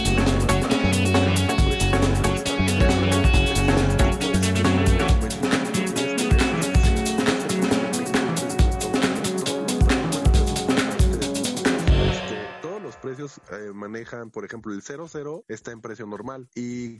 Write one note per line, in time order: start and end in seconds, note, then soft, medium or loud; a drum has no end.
0.00 11.84 C#3 medium
0.00 11.84 F#3 medium
0.00 1.57 A3 medium
0.00 0.16 F#4 medium
0.05 0.45 F#1 medium
0.05 closed hi-hat medium
0.05 shaker medium
0.17 0.47 A3 medium
0.17 0.47 C#4 medium
0.17 0.47 F#4 medium
0.17 0.47 C#5 medium
0.17 snare medium
0.17 shaker soft
0.26 snare loud
0.26 closed hi-hat medium
0.26 shaker soft
0.40 shaker soft
0.49 0.59 F#1 medium
0.49 0.61 F#3 medium
0.49 0.57 A3 loud
0.49 0.57 C#4 medium
0.49 0.57 F#4 medium
0.49 0.57 C#5 loud
0.49 closed hi-hat medium
0.49 shaker medium
0.62 snare soft
0.62 shaker soft
0.70 0.91 C#4 loud
0.70 snare loud
0.70 closed hi-hat medium
0.70 shaker soft
0.83 1.44 F#2 medium
0.92 1.03 B3 loud
0.92 closed hi-hat medium
0.92 shaker medium
1.05 1.26 F#4 loud
1.05 shaker soft
1.14 1.46 A3 medium
1.14 1.46 C#4 medium
1.14 1.46 F#4 medium
1.14 1.46 C#5 medium
1.14 snare loud
1.14 closed hi-hat medium
1.14 shaker soft
1.27 1.35 E3 medium
1.36 1.48 C#4 medium
1.36 closed hi-hat medium
1.36 shaker medium
1.49 1.58 A3 medium
1.49 1.58 C#4 medium
1.49 1.91 F#4 medium
1.49 1.58 F#4 medium
1.49 1.58 C#5 medium
1.49 shaker soft
1.58 1.68 F#1 loud
1.58 5.08 C#4 medium
1.58 kick loud
1.58 closed hi-hat medium
1.58 shaker soft
1.71 shaker soft
1.80 2.21 F#1 loud
1.80 closed hi-hat medium
1.80 shaker medium
1.93 2.02 A3 loud
1.93 2.02 C#4 medium
1.93 2.02 F#4 medium
1.93 2.02 C#5 loud
1.93 snare soft
1.93 shaker soft
2.02 snare loud
2.02 closed hi-hat medium
2.02 shaker soft
2.15 shaker soft
2.24 2.34 F#1 medium
2.24 2.36 F#3 medium
2.24 2.78 A3 medium
2.24 2.78 C#4 medium
2.24 2.77 F#4 medium
2.24 2.78 C#5 medium
2.24 closed hi-hat medium
2.24 shaker medium
2.37 shaker soft
2.46 2.67 C#4 loud
2.46 muted fingered electric bass stroke soft
2.46 closed hi-hat medium
2.46 shaker soft
2.59 3.19 F#2 medium
2.68 2.78 B3 loud
2.68 closed hi-hat medium
2.68 shaker medium
2.80 2.90 A3 medium
2.80 2.90 C#4 medium
2.80 3.01 F#4 loud
2.80 2.90 F#4 medium
2.80 2.90 C#5 loud
2.80 kick medium
2.80 shaker soft
2.89 snare loud
2.89 closed hi-hat medium
2.89 shaker soft
3.02 3.11 E3 medium
3.11 3.19 A3 medium
3.11 3.19 C#4 medium
3.11 3.23 C#4 medium
3.11 3.19 F#4 medium
3.11 3.19 C#5 medium
3.11 closed hi-hat medium
3.11 shaker medium
3.24 3.67 F#4 medium
3.24 kick medium
3.24 shaker soft
3.33 3.43 F#1 loud
3.33 kick loud
3.33 closed hi-hat medium
3.33 shaker soft
3.46 closed hi-hat soft
3.46 shaker soft
3.55 3.96 F#1 loud
3.55 closed hi-hat medium
3.55 shaker medium
3.68 3.97 A3 medium
3.68 3.97 C#4 medium
3.68 3.97 F#4 medium
3.68 3.97 C#5 medium
3.68 snare medium
3.68 shaker soft
3.77 snare loud
3.77 closed hi-hat medium
3.77 shaker soft
3.90 shaker soft
3.99 4.09 F#1 medium
3.99 4.11 F#3 medium
3.99 4.07 A3 loud
3.99 4.07 C#4 medium
3.99 4.07 F#4 medium
3.99 4.07 C#5 loud
3.99 kick loud
3.99 closed hi-hat medium
3.99 shaker medium
4.12 shaker soft
4.21 4.32 C#4 medium
4.21 closed hi-hat medium
4.21 shaker soft
4.34 4.94 F#2 medium
4.34 closed hi-hat soft
4.34 shaker soft
4.43 4.49 A3 medium
4.43 closed hi-hat medium
4.43 shaker medium
4.55 4.60 A3 medium
4.55 closed hi-hat soft
4.55 shaker soft
4.65 4.76 F#3 medium
4.65 4.97 A3 medium
4.65 4.96 C#4 medium
4.65 4.96 F#4 medium
4.65 4.96 C#5 loud
4.65 snare loud
4.65 closed hi-hat medium
4.65 shaker soft
4.77 4.85 A3 medium
4.86 4.98 A3 medium
4.86 kick loud
4.86 closed hi-hat medium
4.86 shaker medium
4.99 5.07 E3 medium
4.99 5.09 A3 medium
4.99 5.09 C#4 medium
4.99 5.09 F#4 medium
4.99 5.09 C#5 loud
4.99 snare soft
4.99 shaker soft
5.08 8.58 A3 medium
5.08 kick loud
5.08 closed hi-hat medium
5.08 shaker soft
5.21 shaker soft
5.30 closed hi-hat medium
5.30 shaker medium
5.43 snare medium
5.43 shaker soft
5.52 snare loud
5.52 clap loud
5.52 closed hi-hat medium
5.52 shaker soft
5.65 shaker soft
5.74 5.86 F#3 medium
5.74 closed hi-hat medium
5.74 shaker medium
5.87 shaker soft
5.96 6.17 C#4 loud
5.96 closed hi-hat medium
5.96 shaker soft
6.18 6.28 B3 loud
6.18 closed hi-hat medium
6.18 shaker medium
6.30 6.51 F#4 loud
6.30 kick loud
6.30 shaker soft
6.40 snare loud
6.40 clap loud
6.40 closed hi-hat loud
6.40 shaker soft
6.53 6.61 E3 medium
6.62 6.73 C#4 medium
6.62 closed hi-hat medium
6.62 shaker medium
6.74 7.17 F#4 medium
6.74 kick loud
6.74 shaker soft
6.83 kick loud
6.83 closed hi-hat medium
6.83 shaker soft
6.96 closed hi-hat soft
6.96 shaker soft
7.06 closed hi-hat medium
7.06 shaker medium
7.18 snare medium
7.18 shaker soft
7.27 snare loud
7.27 clap loud
7.27 closed hi-hat medium
7.27 shaker soft
7.40 shaker soft
7.49 7.62 F#3 medium
7.49 closed hi-hat medium
7.49 shaker medium
7.62 snare soft
7.62 shaker soft
7.71 7.92 C#4 loud
7.71 snare loud
7.71 closed hi-hat medium
7.71 shaker soft
7.93 8.03 B3 loud
7.93 closed hi-hat medium
7.93 shaker medium
8.06 8.27 F#4 loud
8.06 shaker soft
8.14 snare loud
8.14 clap medium
8.14 closed hi-hat medium
8.14 shaker soft
8.28 8.36 E3 medium
8.37 8.49 C#4 medium
8.37 closed hi-hat medium
8.37 shaker medium
8.50 8.92 F#4 medium
8.50 shaker soft
8.59 11.85 G#3 medium
8.59 kick loud
8.59 closed hi-hat medium
8.59 shaker soft
8.71 shaker soft
8.81 closed hi-hat medium
8.81 shaker medium
8.94 snare medium
8.94 shaker soft
9.03 snare loud
9.03 clap loud
9.03 closed hi-hat medium
9.03 shaker soft
9.16 shaker soft
9.24 9.37 F#3 medium
9.24 closed hi-hat medium
9.24 shaker medium
9.38 shaker soft
9.46 9.68 C#4 loud
9.46 closed hi-hat medium
9.46 shaker soft
9.68 9.79 B3 loud
9.68 closed hi-hat medium
9.68 shaker medium
9.81 10.02 F#4 loud
9.81 kick medium
9.81 shaker soft
9.90 snare loud
9.90 clap loud
9.90 closed hi-hat medium
9.90 shaker soft
10.04 10.12 E3 medium
10.12 10.24 C#4 medium
10.12 closed hi-hat medium
10.12 shaker medium
10.25 10.68 F#4 medium
10.25 kick medium
10.25 shaker soft
10.34 kick loud
10.34 closed hi-hat medium
10.34 shaker soft
10.47 closed hi-hat soft
10.47 shaker soft
10.56 closed hi-hat medium
10.56 shaker medium
10.69 snare medium
10.69 shaker soft
10.78 snare loud
10.78 clap loud
10.78 closed hi-hat medium
10.78 shaker soft
10.91 shaker soft
10.99 11.12 F#3 medium
10.99 kick loud
10.99 closed hi-hat medium
10.99 shaker medium
11.13 shaker soft
11.22 11.43 C#4 loud
11.22 closed hi-hat medium
11.22 shaker soft
11.35 closed hi-hat soft
11.35 shaker soft
11.44 11.54 B3 loud
11.44 closed hi-hat medium
11.44 shaker medium
11.57 11.77 F#4 loud
11.57 closed hi-hat soft
11.57 shaker soft
11.66 snare loud
11.66 clap loud
11.66 closed hi-hat medium
11.66 shaker soft
11.79 11.87 E3 medium
11.79 shaker soft
11.87 12.08 F#1 loud
11.87 12.08 F#3 medium
11.87 12.08 F#4 medium
11.87 12.08 A4 medium
11.87 12.08 C#5 medium
11.87 kick loud
11.87 crash medium